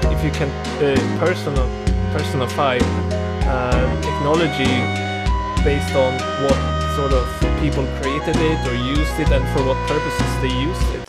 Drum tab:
RD |xxxxxxxxxxxx|xxxxxxxxxxxx|xxxxxxxxxxxx|
SD |--oo-----o--|--oo-----o-o|---o-----o-o|
BD |o----oo----o|o----oo----o|o----oo----o|